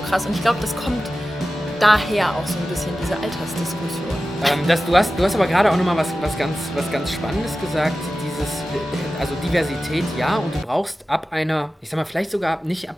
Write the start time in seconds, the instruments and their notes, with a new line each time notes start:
Already playing: overdriven electric guitar D3, clean electric guitar F#4 A4
0.05 picked electric bass D2, overdriven electric guitar D3 A3 D4 F#4, flute B5, tambourine, crash
0.32 overdriven electric guitar D3 A3 D4 F#4, clean electric guitar D5, flute A5, snare, tambourine, crash
0.59 picked electric bass D2, overdriven electric guitar D3 A3 D4, clean electric guitar B4, kick, tambourine, crash
0.86 picked electric bass D2, overdriven electric guitar D3 A3 D4 F#4, clean electric guitar A4, flute F#5, kick, tambourine, crash
1.12 overdriven electric guitar D3 A3 D4, flute E5, tambourine, crash
1.39 overdriven electric guitar D3 A3 D4 F#4, clean electric guitar B4, flute D5, snare, tambourine, crash
1.67 overdriven electric guitar D3 A3 D4, clean electric guitar A4, tambourine, crash
1.93 picked electric bass A1, overdriven electric guitar D3 A3 D4 F#4, clean electric guitar F#4, flute D5, kick, crash
2.04 flute C#5
2.21 picked electric bass D2, overdriven electric guitar D3 A3 D4 F#4, tambourine, crash
2.48 overdriven electric guitar D3 A3 D4 F#4, clean electric guitar D5, flute F#5, snare, tambourine, crash
2.74 picked electric bass D2, overdriven electric guitar D3 A3 D4, clean electric guitar B4, kick, tambourine, crash
3.01 overdriven electric guitar E2 B2 E3 G3 B3 G4, picked electric bass E2, clean electric guitar B4, flute A5, kick, tambourine, crash
3.29 overdriven electric guitar E2 B2 E3, tambourine, crash
3.55 overdriven electric guitar E2 B2 E3 G3 B3 G4, clean electric guitar C#5, flute B5, snare, tambourine, crash
3.83 overdriven electric guitar E2 B2 E3, clean electric guitar B4, tambourine, crash
4.08 picked electric bass B1, overdriven electric guitar E2 B2 E3 G3 B3 G4, clean electric guitar G4, flute A5, kick, crash
4.36 overdriven electric guitar E2 B2 E3 G3 B3 G4, picked electric bass E2, flute B5, tambourine, crash
4.63 overdriven electric guitar E2 B2 E3 G3 B3 G4, clean electric guitar E5, flute A5, snare, tambourine, crash
4.90 overdriven electric guitar E2 B2 E3, picked electric bass E2, clean electric guitar B4, flute G5, kick, tambourine, crash
5.05 snare
5.16 overdriven electric guitar E2 B2 E3 G3 B3 G4, picked electric bass E2, clean electric guitar B4, flute E5, kick, tambourine, crash
5.44 overdriven electric guitar E2 B2 E3, tambourine, crash
5.70 overdriven electric guitar E2 B2 E3 G3 B3 G4, clean electric guitar C#5, flute G5, snare, tambourine, crash
5.97 overdriven electric guitar E2 B2 E3, clean electric guitar B4, tambourine, crash
6.24 picked electric bass B1, overdriven electric guitar E2 B2 E3 G3 B3 G4, clean electric guitar G4, kick, crash
6.51 overdriven electric guitar E2 B2 E3 G3 B3 G4, picked electric bass E2, tambourine, crash
6.78 overdriven electric guitar E2 B2 E3 G3 B3 G4, clean electric guitar E5, snare, tambourine, crash
7.04 overdriven electric guitar E2 B2 E3, picked electric bass E2, clean electric guitar B4, kick, tambourine, crash
7.19 snare
7.32 picked electric bass D2, overdriven electric guitar D3 A3 D4 F#4, clean electric guitar A4, flute A5, kick, tambourine, crash
7.59 overdriven electric guitar D3 A3 D4, crash
7.84 overdriven electric guitar D3 A3 D4 F#4, clean electric guitar B4, flute B5, snare, tambourine, crash
8.13 overdriven electric guitar D3 A3 D4, clean electric guitar A4, crash
8.40 picked electric bass A1, overdriven electric guitar D3 A3 D4 F#4, clean electric guitar F#4, flute A5, kick, crash
8.66 picked electric bass D2, overdriven electric guitar D3 A3 D4 F#4, flute B5, tambourine, crash
8.92 overdriven electric guitar D3 A3 D4 F#4, clean electric guitar D5, flute A5, snare, tambourine, crash
9.19 picked electric bass D2, overdriven electric guitar D3 A3 D4, clean electric guitar B4, flute G5, kick, tambourine, crash
9.34 snare
9.46 picked electric bass D2, overdriven electric guitar D3 A3 D4 F#4, clean electric guitar A4, flute F#5, kick, tambourine, crash
9.73 overdriven electric guitar D3 A3 D4, tambourine, crash
10.00 overdriven electric guitar D3 A3 D4 F#4, clean electric guitar B4, flute D5, snare, tambourine, crash
10.27 overdriven electric guitar D3 A3 D4, clean electric guitar A4, flute C#5, tambourine, crash
10.54 picked electric bass A1, overdriven electric guitar D3 A3 D4 F#4, clean electric guitar F#4, kick, crash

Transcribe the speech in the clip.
krass. Und ich glaube, das kommt daher auch so ein bisschen diese Altersdiskussion. Ähm, das, du, hast, du hast aber gerade auch nochmal was, was, ganz, was ganz Spannendes gesagt, dieses, also Diversität ja, und du brauchst ab einer, ich sag mal, vielleicht sogar nicht ab